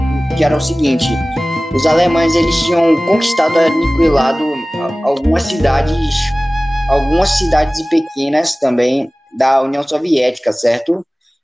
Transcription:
0.00 0.77 C2 loud
0.00 0.14 C4 medium
0.00 0.62 G5 medium
0.30 0.48 E3 loud
0.50 0.83 E4 medium
0.86 1.00 E3 medium
1.01 1.15 C2 loud
1.01 1.20 C4 medium
1.01 1.39 G5 loud
1.20 1.32 G1 medium
1.36 1.54 E3 loud
1.36 1.72 C6 loud
1.56 1.89 E4 medium
1.71 2.35 G1 medium
1.71 2.05 C6 loud
1.91 2.06 E3 medium
2.07 2.25 C4 medium
2.07 2.73 C6 loud
2.41 2.56 G1 medium
2.41 2.60 E3 loud
2.61 2.77 E4 medium
2.77 4.19 C6 loud
2.97 3.12 F3 medium
3.12 3.31 A#3 medium
3.48 3.66 F3 loud
3.67 4.01 C#4 medium
3.83 3.97 A#1 medium
4.03 4.14 F1 medium
4.03 4.17 F3 medium
4.18 4.37 A#3 medium
4.18 5.24 A#5 loud
4.73 4.87 F3 medium
4.89 5.07 G#3 medium
5.24 5.39 D#2 medium
5.24 5.42 A#3 medium
5.44 5.58 G#3 loud
5.59 7.67 F1 loud
5.59 5.92 D#3 medium
5.59 8.83 G#5 loud

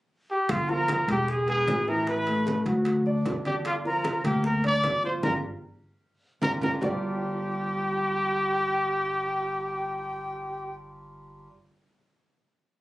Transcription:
0.31 0.52 G4 medium
0.49 1.05 G1 medium
0.49 0.72 F4 medium
0.49 0.70 F5 medium
0.49 high bongo medium
0.49 high conga soft
0.49 high timbale loud
0.68 1.01 F3 medium
0.68 1.02 F4 medium
0.68 1.09 A#4 medium
0.68 1.08 A#5 medium
0.68 high bongo soft
0.68 high conga soft
0.88 high bongo medium
0.88 high conga medium
0.88 high timbale medium
0.88 low timbale medium
1.08 1.64 E1 medium
1.08 1.41 G#3 medium
1.08 1.31 G4 medium
1.08 1.41 G#4 medium
1.08 1.30 G5 medium
1.08 high timbale medium
1.28 1.49 G#4 medium
1.28 1.47 G#5 medium
1.28 high bongo medium
1.28 high conga soft
1.48 1.81 B3 medium
1.48 1.90 G#4 loud
1.48 1.81 B4 medium
1.48 1.90 G#5 medium
1.48 high bongo soft
1.48 high conga soft
1.48 high timbale medium
1.67 2.60 A1 medium
1.67 high bongo soft
1.67 low bongo medium
1.67 high conga medium
1.67 high timbale medium
1.67 low timbale medium
1.88 2.04 E3 medium
1.88 2.04 E4 medium
1.88 2.08 A#4 medium
1.88 2.08 A#5 medium
1.88 high bongo soft
1.88 high conga soft
2.07 2.24 E3 medium
2.07 2.24 E4 medium
2.07 2.64 B4 medium
2.07 2.63 B5 medium
2.07 high bongo medium
2.07 high conga soft
2.07 high timbale medium
2.27 2.60 A3 medium
2.27 2.60 A4 medium
2.27 high bongo soft
2.27 high conga soft
2.27 high timbale medium
2.47 high bongo medium
2.47 high conga medium
2.47 low timbale medium
2.66 3.22 D2 loud
2.66 3.00 F#3 medium
2.66 3.00 F#4 medium
2.66 high conga soft
2.66 high timbale medium
2.85 high bongo medium
2.85 high conga soft
2.85 high timbale medium
3.06 3.39 D4 medium
3.06 3.39 D5 medium
3.06 high bongo soft
3.06 high conga soft
3.25 4.19 G1 medium
3.25 high bongo soft
3.25 low bongo medium
3.25 high conga medium
3.25 high timbale medium
3.25 low timbale medium
3.45 3.78 D4 medium
3.45 3.55 G4 medium
3.45 3.78 D5 medium
3.45 3.52 G5 medium
3.45 high bongo soft
3.45 high conga medium
3.45 high timbale medium
3.65 3.75 F4 medium
3.65 3.72 F5 medium
3.65 high bongo medium
3.65 high conga soft
3.65 high timbale loud
3.85 4.18 F3 medium
3.85 4.18 F4 medium
3.85 4.23 A#4 medium
3.85 4.22 A#5 medium
3.85 high bongo soft
3.85 high conga soft
4.04 high bongo medium
4.04 high conga medium
4.04 high timbale medium
4.04 low timbale medium
4.24 4.80 D2 medium
4.24 4.57 A#3 medium
4.24 4.44 G4 medium
4.24 4.57 A#4 medium
4.24 4.43 G5 medium
4.24 high timbale medium
4.44 4.64 A#4 medium
4.44 4.64 A#5 medium
4.44 high bongo medium
4.44 high conga soft
4.64 4.97 D4 medium
4.64 4.97 D5 medium
4.64 5.02 D5 loud
4.64 5.02 D6 medium
4.64 high bongo soft
4.64 high conga soft
4.64 high timbale medium
4.83 5.21 G1 medium
4.83 high bongo soft
4.83 low bongo medium
4.83 high conga medium
4.83 high timbale medium
4.83 low timbale medium
5.04 5.20 F3 medium
5.04 5.20 F4 medium
5.04 5.14 C5 medium
5.04 5.11 C6 medium
5.04 high bongo soft
5.04 high conga soft
5.23 5.38 G1 loud
5.23 5.36 D4 medium
5.23 5.36 F4 medium
5.23 5.36 G4 medium
5.23 5.34 A#4 medium
5.23 5.36 A#5 loud
5.23 low bongo loud
5.23 high conga loud
5.23 high timbale medium
6.42 6.57 G1 medium
6.42 6.55 D4 medium
6.42 6.55 F4 medium
6.42 6.55 G4 medium
6.42 6.52 A#4 loud
6.42 6.55 A#5 medium
6.42 low bongo loud
6.42 high conga medium
6.42 high timbale loud
6.61 6.77 G1 medium
6.61 6.76 D4 medium
6.61 6.76 F4 loud
6.61 6.76 G4 medium
6.61 6.72 A#4 medium
6.61 6.75 A#5 medium
6.61 low bongo medium
6.61 high conga medium
6.61 high timbale loud
6.81 11.45 G1 loud
6.81 11.46 G3 medium
6.81 11.46 D4 medium
6.81 11.46 F4 medium
6.81 10.76 G4 loud
6.81 11.46 G4 medium
6.81 11.46 A#4 medium
6.81 11.46 D5 loud
6.81 10.76 G5 medium
6.81 low bongo medium
6.81 low conga medium
6.81 low timbale loud

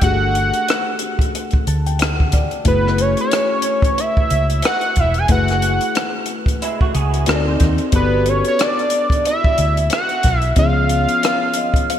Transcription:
0.02 0.50 G1 medium
0.02 2.61 A3 medium
0.02 2.62 D4 soft
0.02 2.62 F#4 soft
0.02 2.63 G4 soft
0.02 0.11 G#4 soft
0.02 1.30 F#5 loud
0.02 kick medium
0.02 closed hi-hat medium
0.12 2.66 A4 medium
0.35 closed hi-hat medium
0.54 closed hi-hat soft
0.69 cross-stick medium
0.69 closed hi-hat medium
0.99 closed hi-hat medium
1.19 kick medium
1.19 closed hi-hat soft
1.35 closed hi-hat medium
1.51 muted fingered electric bass stroke soft
1.51 kick medium
1.51 closed hi-hat soft
1.67 2.48 D2 medium
1.67 1.85 A5 medium
1.67 closed hi-hat soft
1.87 1.99 G5 medium
1.87 closed hi-hat soft
1.99 2.31 F#5 medium
1.99 cross-stick loud
1.99 closed hi-hat medium
2.20 kick medium
2.32 2.64 D5 medium
2.32 kick medium
2.32 cross-stick soft
2.32 closed hi-hat medium
2.51 closed hi-hat soft
2.65 3.14 F#1 medium
2.65 5.25 A3 medium
2.65 5.25 E4 soft
2.65 5.26 F#4 soft
2.65 5.26 G#4 soft
2.65 3.02 B4 medium
2.65 5.26 B4 medium
2.65 kick medium
2.65 closed hi-hat medium
2.87 cross-stick soft
2.98 3.19 C#5 medium
2.98 closed hi-hat soft
3.17 4.01 C#5 medium
3.17 closed hi-hat soft
3.31 cross-stick loud
3.31 closed hi-hat medium
3.62 closed hi-hat medium
3.82 kick medium
3.82 closed hi-hat soft
3.98 4.64 E5 medium
3.98 closed hi-hat medium
4.17 muted fingered electric bass stroke soft
4.17 kick medium
4.30 4.60 C#2 medium
4.30 closed hi-hat medium
4.50 closed hi-hat soft
4.62 5.01 F#5 loud
4.62 cross-stick loud
4.62 closed hi-hat medium
4.81 closed hi-hat soft
4.96 5.27 E1 medium
4.96 5.20 E5 medium
4.96 kick medium
4.96 closed hi-hat medium
5.14 5.30 G#5 loud
5.14 closed hi-hat soft
5.28 5.78 F#1 medium
5.28 7.23 A3 medium
5.28 7.23 E4 soft
5.28 7.23 F#4 soft
5.28 7.24 G#4 soft
5.28 7.24 B4 medium
5.28 6.58 F#5 medium
5.28 kick medium
5.28 closed hi-hat medium
5.48 cross-stick soft
5.48 closed hi-hat soft
5.62 closed hi-hat soft
5.81 closed hi-hat soft
5.95 cross-stick loud
5.95 closed hi-hat medium
6.26 closed hi-hat medium
6.46 kick medium
6.46 closed hi-hat soft
6.62 6.80 G#3 medium
6.62 6.80 E4 medium
6.62 closed hi-hat medium
6.81 6.94 A3 medium
6.81 6.94 F#4 medium
6.81 muted fingered electric bass stroke soft
6.81 kick medium
6.95 7.24 C#2 medium
6.95 7.26 B3 medium
6.95 7.26 G#4 medium
6.95 closed hi-hat medium
7.14 closed hi-hat soft
7.26 7.57 D2 medium
7.26 7.93 C4 medium
7.26 7.46 C4 medium
7.26 7.93 D#4 medium
7.26 7.92 F#4 medium
7.26 7.46 A4 medium
7.26 7.94 A4 medium
7.26 7.35 C5 medium
7.26 cross-stick loud
7.26 closed hi-hat medium
7.35 7.94 D5 medium
7.47 7.91 D#4 medium
7.47 7.91 C5 medium
7.60 7.78 D#2 medium
7.60 kick medium
7.60 cross-stick soft
7.60 closed hi-hat medium
7.78 closed hi-hat soft
7.92 8.41 G1 medium
7.92 10.52 B3 medium
7.92 10.53 F#4 soft
7.92 10.53 G4 soft
7.92 10.53 A4 medium
7.92 8.30 B4 medium
7.92 10.54 D5 medium
7.92 kick medium
7.92 closed hi-hat medium
8.26 8.46 C#5 medium
8.26 closed hi-hat soft
8.45 8.63 C#5 medium
8.45 closed hi-hat soft
8.59 9.26 D5 medium
8.59 cross-stick loud
8.59 closed hi-hat medium
8.79 closed hi-hat soft
8.90 closed hi-hat medium
9.10 kick medium
9.10 closed hi-hat soft
9.25 9.88 E5 loud
9.25 closed hi-hat medium
9.44 muted fingered electric bass stroke soft
9.44 kick medium
9.58 9.88 D2 medium
9.58 closed hi-hat medium
9.77 closed hi-hat soft
9.90 10.39 F#5 loud
9.90 cross-stick loud
9.90 closed hi-hat medium
10.09 closed hi-hat soft
10.23 10.54 B1 medium
10.23 kick medium
10.23 cross-stick soft
10.23 closed hi-hat medium
10.39 10.54 E5 loud
10.39 closed hi-hat soft
10.56 11.05 C#2 medium
10.56 11.99 B3 medium
10.56 11.99 C#4 medium
10.56 10.65 E4 soft
10.56 11.99 G#4 soft
10.56 11.99 C#5 medium
10.56 11.99 F5 loud
10.56 kick medium
10.56 closed hi-hat medium
10.64 11.99 F3 soft
10.89 closed hi-hat medium
11.09 closed hi-hat soft
11.23 cross-stick loud
11.23 closed hi-hat medium
11.54 11.87 D#5 medium
11.54 closed hi-hat medium
11.74 kick medium
11.74 closed hi-hat soft
11.90 11.99 F5 medium
11.90 closed hi-hat medium

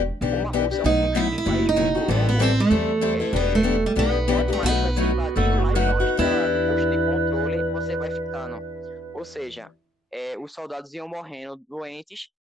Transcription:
0.21 0.71 B1 medium
0.21 0.42 E3 medium
0.21 0.42 B3 medium
0.21 0.42 D4 medium
0.21 0.42 G4 medium
0.53 0.64 E3 medium
0.53 0.64 B3 medium
0.53 0.64 D4 medium
0.53 0.65 G4 medium
0.71 0.84 B3 soft
0.71 0.84 D4 soft
0.71 0.83 G4 medium
0.84 1.34 B1 medium
0.84 1.04 B2 medium
0.84 1.04 F#3 medium
0.84 1.04 A3 medium
0.84 1.05 D#4 medium
0.84 1.14 D#4 medium
0.84 1.05 F#4 medium
1.15 1.26 B2 medium
1.15 1.26 F#3 medium
1.15 1.26 A3 medium
1.15 1.26 D#4 medium
1.15 1.35 E4 medium
1.15 1.26 F#4 medium
1.38 1.66 E4 medium
1.45 1.96 F#1 medium
1.45 1.66 B2 medium
1.45 1.66 F#3 medium
1.45 1.66 A3 medium
1.45 1.66 D#4 medium
1.45 1.66 F#4 medium
1.69 2.10 D#4 medium
1.76 1.88 B2 medium
1.76 1.88 F#3 medium
1.76 1.88 A3 medium
1.76 1.88 D#4 medium
1.76 1.88 F#4 medium
1.95 2.08 A3 soft
1.95 2.08 D#4 soft
1.95 2.07 F#4 soft
2.08 2.58 A1 medium
2.08 2.28 E3 medium
2.08 2.28 G3 medium
2.08 2.27 B3 medium
2.08 2.28 C4 medium
2.08 2.29 E4 medium
2.08 2.29 A4 medium
2.29 2.42 B3 medium
2.39 2.50 E3 medium
2.39 2.51 G3 medium
2.39 2.51 C4 medium
2.39 2.60 C4 medium
2.39 2.51 E4 medium
2.39 2.51 A4 medium
2.60 3.18 A3 medium
2.71 3.20 E2 medium
2.71 2.91 E3 medium
2.71 2.91 G3 medium
2.71 2.91 C4 medium
2.71 2.91 E4 medium
2.71 2.91 A4 medium
3.01 3.13 E3 medium
3.01 3.13 G3 medium
3.01 3.13 C4 medium
3.01 3.13 E4 medium
3.01 3.13 A4 medium
3.20 3.33 C4 soft
3.20 3.33 E4 medium
3.20 3.32 A4 medium
3.33 3.83 E1 medium
3.33 3.53 E3 medium
3.33 3.53 B3 medium
3.33 3.52 B3 medium
3.33 3.53 D4 medium
3.33 3.53 G4 medium
3.55 3.83 A3 medium
3.63 3.75 E3 medium
3.63 3.75 B3 medium
3.63 3.75 D4 medium
3.63 3.76 G4 medium
3.86 3.91 G3 medium
3.96 4.50 B1 medium
3.96 4.17 E3 medium
3.96 4.17 B3 medium
3.96 4.52 B3 medium
3.96 4.17 D4 medium
3.96 4.17 G4 medium
4.28 4.40 E3 medium
4.28 4.40 B3 medium
4.28 4.41 D4 medium
4.28 4.41 G4 medium
4.48 4.63 B3 soft
4.48 4.62 D4 soft
4.48 4.62 G4 medium
4.53 4.66 A3 medium
4.63 5.21 B1 medium
4.63 4.85 B2 medium
4.63 4.85 F#3 medium
4.63 4.85 A3 medium
4.63 5.77 B3 medium
4.63 4.86 D#4 medium
4.63 4.86 F#4 medium
4.96 5.10 B2 medium
4.96 5.10 F#3 medium
4.96 5.11 A3 medium
4.96 5.11 D#4 medium
4.96 5.11 F#4 medium
4.96 5.33 F#4 medium
5.36 6.02 F#1 medium
5.36 5.61 B2 medium
5.36 5.61 F#3 medium
5.36 5.61 A3 medium
5.36 5.61 D#4 medium
5.36 5.61 F#4 medium
5.36 5.61 A4 medium
5.59 5.76 F#4 medium
5.74 5.90 B2 medium
5.74 5.90 F#3 medium
5.74 5.90 A3 medium
5.74 5.90 D#4 medium
5.74 5.90 F#4 medium
5.74 6.18 B4 loud
6.00 6.18 A3 soft
6.00 6.18 D#4 soft
6.00 6.17 F#4 medium
6.17 9.55 E2 medium
6.17 9.67 E3 medium
6.17 9.69 B3 medium
6.17 9.70 D4 medium
6.17 9.55 E4 medium
6.17 9.71 G4 medium
6.17 9.55 B4 medium

